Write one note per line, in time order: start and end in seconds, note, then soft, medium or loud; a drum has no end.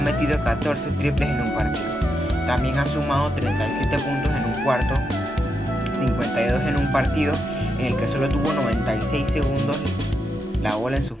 0.00 1.13 C#3 medium
0.00 1.13 G3 medium
0.00 1.20 G3 medium
0.00 1.14 B3 medium
0.00 1.20 C#4 medium
0.00 1.14 E4 medium
0.00 1.17 E4 medium
0.00 1.17 F#4 medium
0.00 1.19 G4 medium
0.00 0.26 A4 medium
0.00 1.19 B4 medium
0.05 0.29 B1 medium
0.05 0.87 E5 medium
0.05 closed hi-hat loud
0.05 muted conga soft
0.05 low conga medium
0.20 closed hi-hat medium
0.20 muted conga soft
0.32 0.57 A1 medium
0.32 kick medium
0.32 closed hi-hat medium
0.32 high conga medium
0.47 kick medium
0.47 closed hi-hat soft
0.61 0.73 A2 medium
0.61 snare loud
0.61 high conga medium
0.75 snare soft
0.75 closed hi-hat medium
0.89 1.01 F#2 medium
0.89 open hi-hat medium
1.04 1.15 C#2 medium
1.04 closed hi-hat soft
1.16 1.41 D2 loud
1.16 3.39 D3 medium
1.16 5.33 E3 medium
1.16 1.42 A3 medium
1.16 1.42 D4 medium
1.16 3.39 D4 medium
1.16 3.39 E4 medium
1.16 1.43 E4 medium
1.16 1.43 F#4 medium
1.16 1.43 C#5 medium
1.16 1.77 F#5 loud
1.16 kick loud
1.16 closed hi-hat medium
1.16 muted conga soft
1.16 low conga medium
1.32 closed hi-hat medium
1.32 muted conga soft
1.45 2.46 A3 medium
1.45 2.46 D4 medium
1.45 2.46 E4 medium
1.45 2.47 F#4 medium
1.45 2.47 C#5 medium
1.45 closed hi-hat medium
1.45 high conga soft
1.59 1.71 D2 loud
1.59 kick medium
1.59 closed hi-hat medium
1.74 2.05 E5 loud
1.74 snare medium
1.74 muted conga soft
1.88 snare soft
1.88 closed hi-hat medium
1.88 muted conga soft
2.02 2.25 E2 medium
2.02 2.31 D5 medium
2.02 kick medium
2.02 closed hi-hat medium
2.02 high conga medium
2.02 low conga medium
2.16 closed hi-hat soft
2.30 2.53 E2 medium
2.30 2.61 F#5 loud
2.30 kick medium
2.30 closed hi-hat loud
2.30 muted conga soft
2.30 low conga medium
2.44 closed hi-hat soft
2.44 muted conga soft
2.57 2.81 C#2 loud
2.57 2.75 E5 medium
2.57 kick medium
2.57 closed hi-hat medium
2.57 high conga medium
2.72 3.15 D5 medium
2.72 snare soft
2.72 closed hi-hat soft
2.85 3.09 D2 loud
2.85 snare loud
2.85 high conga medium
3.00 snare soft
3.00 closed hi-hat soft
3.00 muted conga soft
3.14 3.37 F#1 medium
3.14 open hi-hat medium
3.28 closed hi-hat soft
3.41 3.64 G1 medium
3.41 5.36 G3 medium
3.41 3.66 A3 medium
3.41 5.36 A3 medium
3.41 10.09 B3 medium
3.41 3.67 D4 medium
3.41 3.66 F#4 medium
3.41 3.67 G4 medium
3.41 3.67 B4 medium
3.41 closed hi-hat medium
3.41 muted conga soft
3.41 low conga medium
3.45 4.02 A5 loud
3.56 closed hi-hat medium
3.56 muted conga soft
3.68 4.69 A3 medium
3.68 4.70 D4 medium
3.68 4.70 F#4 medium
3.68 4.70 G4 medium
3.68 3.76 C#5 medium
3.68 closed hi-hat medium
3.68 high conga soft
3.76 4.73 D5 medium
3.83 3.95 G1 loud
3.83 kick medium
3.83 closed hi-hat medium
3.98 4.30 G5 loud
3.98 snare loud
3.98 muted conga soft
4.12 closed hi-hat medium
4.12 muted conga soft
4.25 4.49 A1 medium
4.25 4.55 F#5 loud
4.25 kick medium
4.25 closed hi-hat medium
4.25 high conga medium
4.25 low conga medium
4.40 closed hi-hat soft
4.54 5.07 A5 loud
4.54 closed hi-hat loud
4.54 muted conga soft
4.54 low conga medium
4.68 closed hi-hat soft
4.81 5.05 A1 medium
4.81 kick medium
4.81 closed hi-hat medium
4.81 high conga medium
4.96 kick medium
4.96 closed hi-hat soft
5.09 5.21 G2 loud
5.09 5.50 E5 medium
5.09 snare loud
5.09 high conga medium
5.24 snare soft
5.24 closed hi-hat soft
5.24 muted conga soft
5.37 5.49 A1 medium
5.37 10.09 C#3 medium
5.37 5.87 G3 medium
5.37 10.09 G3 medium
5.37 5.44 C4 medium
5.37 5.88 E4 medium
5.37 5.88 F#4 medium
5.37 10.09 F#4 medium
5.37 5.88 B4 medium
5.37 kick loud
5.37 open hi-hat medium
5.44 5.91 C#4 medium
5.52 5.63 G#1 medium
5.52 closed hi-hat soft
5.65 5.88 A1 medium
5.65 6.25 E5 medium
5.65 closed hi-hat medium
5.65 muted conga soft
5.65 low conga medium
5.80 closed hi-hat medium
5.80 muted conga soft
5.93 6.94 G3 medium
5.93 6.94 C#4 medium
5.93 6.94 E4 medium
5.93 6.94 F#4 medium
5.93 6.94 B4 medium
5.93 closed hi-hat medium
5.93 high conga soft
6.07 6.19 A1 medium
6.07 kick medium
6.07 closed hi-hat medium
6.22 6.50 F#5 loud
6.22 snare loud
6.22 muted conga soft
6.36 snare soft
6.36 closed hi-hat medium
6.36 muted conga soft
6.49 6.72 B1 medium
6.49 6.81 F#5 medium
6.49 kick medium
6.49 closed hi-hat medium
6.49 high conga medium
6.49 low conga medium
6.63 closed hi-hat soft
6.77 7.00 B1 medium
6.77 7.08 G5 loud
6.77 kick medium
6.77 closed hi-hat loud
6.77 low conga medium
6.91 closed hi-hat medium
6.91 muted conga soft
7.05 7.40 F#1 medium
7.05 7.62 E5 medium
7.05 kick medium
7.05 closed hi-hat medium
7.05 high conga medium
7.19 snare soft
7.19 closed hi-hat soft
7.33 snare loud
7.33 muted conga soft
7.33 high conga medium
7.47 closed hi-hat medium
7.60 7.84 A1 loud
7.60 open hi-hat medium
7.75 closed hi-hat soft
7.88 8.12 A1 medium
7.88 8.14 G3 medium
7.88 8.14 C#4 medium
7.88 8.14 E4 medium
7.88 8.14 F#4 medium
7.88 8.14 B4 medium
7.88 8.48 C#5 loud
7.88 closed hi-hat medium
7.88 muted conga soft
7.88 low conga medium
8.03 closed hi-hat medium
8.16 9.17 G3 medium
8.16 9.17 C#4 medium
8.16 9.17 E4 medium
8.16 9.17 F#4 medium
8.16 9.18 C#5 medium
8.16 closed hi-hat medium
8.16 high conga soft
8.30 8.42 A1 medium
8.30 kick medium
8.30 closed hi-hat medium
8.45 8.75 E5 loud
8.45 snare loud
8.59 snare soft
8.59 closed hi-hat medium
8.59 muted conga soft
8.73 8.96 B1 medium
8.73 9.03 F#5 loud
8.73 kick medium
8.73 closed hi-hat medium
8.73 high conga medium
8.73 low conga medium
8.86 closed hi-hat soft
9.00 9.24 B1 medium
9.00 9.85 C#5 medium
9.00 closed hi-hat loud
9.00 muted conga soft
9.00 low conga medium
9.15 closed hi-hat medium
9.15 muted conga soft
9.28 9.52 A1 medium
9.28 kick medium
9.28 closed hi-hat medium
9.28 high conga medium
9.42 kick medium
9.42 snare soft
9.42 closed hi-hat medium
9.56 9.68 A2 loud
9.56 snare medium
9.56 muted conga soft
9.56 high conga medium
9.71 snare medium
9.84 9.96 F#2 medium
9.84 snare medium
9.98 10.10 G#1 medium
9.98 snare medium
10.12 10.36 A1 medium
10.12 11.08 G3 medium
10.12 11.08 C#4 medium
10.12 11.08 E4 medium
10.12 11.08 F#4 medium
10.12 11.08 B4 medium
10.12 kick loud
10.12 closed hi-hat medium
10.12 muted conga soft
10.12 low conga medium
10.28 muted conga soft
10.41 closed hi-hat medium
10.41 high conga soft
10.54 10.66 A1 medium
10.54 kick medium
10.54 closed hi-hat soft
10.69 snare loud
10.69 closed hi-hat medium
10.69 muted conga soft
10.84 muted conga soft
10.96 11.08 B1 medium
10.96 kick medium
10.96 open hi-hat medium
10.96 high conga medium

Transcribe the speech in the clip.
metido 14 triples en un partido. También ha sumado 37 puntos en un cuarto, 52 en un partido en el que solo tuvo 96 segundos la bola en sus